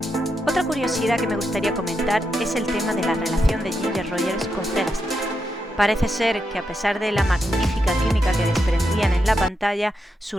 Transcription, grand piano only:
0.00 0.92 A2 medium
0.00 0.92 E3 medium
0.00 0.92 A3 medium
0.00 0.93 C4 medium
0.00 0.93 A4 medium
0.94 1.03 A2 medium
0.94 1.04 E3 medium
0.94 1.04 A3 medium
0.94 1.04 C4 medium
0.94 1.04 A4 medium
1.05 1.61 A2 medium
1.05 1.61 E3 medium
1.05 1.61 A3 medium
1.05 1.62 C4 medium
1.05 1.62 A4 medium
1.63 2.76 E3 medium
1.63 2.77 A3 medium
1.63 2.77 B3 medium
1.63 2.78 A4 medium
2.79 2.88 E3 medium
2.79 2.88 A3 medium
2.79 2.89 B3 medium
2.79 2.89 A4 loud
2.90 3.46 E3 medium
2.90 3.46 A3 medium
2.90 3.46 B3 medium
2.90 3.47 A4 medium
3.48 4.39 A2 medium
3.48 4.39 E3 medium
3.48 4.39 A3 medium
3.48 4.40 C4 medium
3.48 4.40 A4 medium
4.40 5.31 A2 medium
4.40 5.31 E3 medium
4.40 5.32 A3 medium
4.40 5.32 C4 medium
4.40 5.32 A4 medium

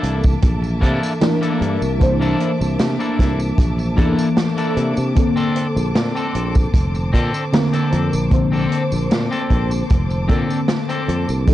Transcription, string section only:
0.00 5.12 A#3 medium
0.00 5.12 E5 medium
0.00 11.44 A5 medium
0.00 11.54 D6 medium
5.17 11.44 C5 medium
11.48 11.54 A#3 medium
11.48 11.54 E5 medium
11.48 11.54 A5 medium

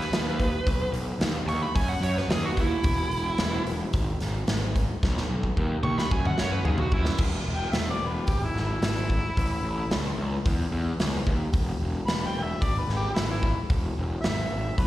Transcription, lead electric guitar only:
0.00 0.91 B4 loud
1.49 1.62 C#6 loud
1.62 1.75 B5 loud
1.75 1.89 G#5 medium
1.89 2.02 F#5 medium
2.04 2.18 C#5 medium
2.18 2.30 B4 loud
2.31 2.45 G#4 medium
2.45 2.60 F#4 medium
2.60 3.64 E4 loud
5.83 5.97 C#6 loud
5.99 6.12 B5 medium
6.12 6.25 G#5 medium
6.27 6.39 F#5 medium
6.39 6.52 C#5 medium
6.51 6.65 B4 loud
6.65 6.79 G#4 medium
6.79 6.93 F#4 loud
6.93 7.19 E4 loud

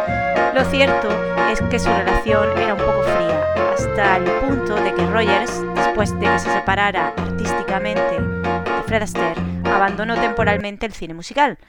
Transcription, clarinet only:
0.07 0.36 F5 loud
0.35 0.61 D#5 medium
0.60 2.07 C#5 medium
2.28 2.58 C#5 loud
2.56 2.79 C5 loud
2.79 3.08 C#5 loud
3.07 3.59 D#5 loud
3.57 3.80 C#5 loud
3.79 4.26 C5 loud
4.27 4.51 C5 loud
4.49 6.25 A#4 medium
6.97 7.22 A4 medium
7.20 7.70 A#4 medium
7.69 7.96 C5 loud
7.95 8.20 C#5 loud
8.18 8.67 A#4 medium
8.65 8.87 A4 medium
10.29 10.54 A#4 medium
10.52 10.61 C5 medium

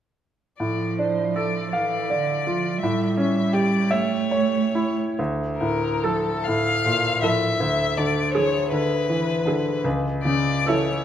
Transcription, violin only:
0.58 0.95 D5 soft
0.99 1.36 C5 soft
1.36 1.72 D5 soft
1.73 2.80 D5 soft
2.81 3.16 E5 soft
3.18 3.55 E5 soft
3.53 3.92 D5 soft
3.91 4.96 C#5 soft
5.57 6.05 A#4 soft
6.04 6.46 A4 soft
6.45 7.22 F5 medium
7.23 7.99 E5 medium
7.98 8.33 D5 soft
8.34 8.71 C#5 medium
8.72 9.82 B4 soft
10.24 10.70 D5 medium
10.68 11.05 C#5 medium

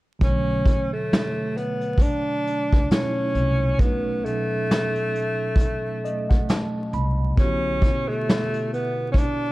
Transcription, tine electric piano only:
0.19 2.85 B2 medium
0.19 2.86 F#3 medium
0.19 2.87 A3 medium
0.24 2.88 D3 medium
0.24 2.87 C#5 medium
2.90 3.76 B2 soft
2.90 3.78 F#3 soft
2.90 3.79 A3 soft
2.90 3.81 C#4 soft
2.90 2.99 D#4 soft
3.00 3.84 E4 medium
3.77 7.33 B2 medium
3.77 7.33 F#3 medium
3.77 7.34 A3 medium
3.82 7.35 C#4 medium
3.82 7.36 D#4 medium
6.05 6.27 D#5 medium
6.30 6.47 F#5 medium
6.49 6.90 A5 medium
6.94 7.35 B5 medium
7.36 9.51 B2 medium
7.36 9.51 D3 medium
7.36 9.51 B3 medium
7.36 9.51 E4 medium
7.41 9.51 F#4 medium
7.41 9.51 G4 medium

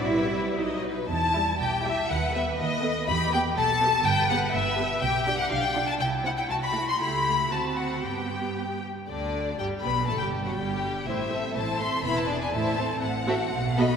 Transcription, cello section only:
0.04 0.57 E4 medium
1.10 1.57 E4 medium
1.61 2.10 G4 medium
2.11 3.07 B4 medium
3.09 3.58 G4 medium
3.58 4.06 A4 medium
4.07 5.01 B4 medium
5.04 5.51 G4 medium
5.52 6.02 D4 medium
6.01 6.50 E4 medium
6.50 7.00 F#4 medium
7.01 7.52 E4 medium
7.52 8.04 F#4 soft
8.04 8.82 G4 soft
9.09 9.56 D2 soft
9.59 9.67 G2 medium
9.85 10.09 B2 medium
10.09 10.21 A2 medium
10.22 10.46 G2 medium
10.47 10.59 F#2 medium
10.58 11.07 G2 medium
11.08 11.49 A2 medium
11.57 11.98 A2 medium
12.06 12.46 E2 medium
12.55 12.96 A2 medium
13.03 13.45 A2 medium
13.54 13.95 B2 medium

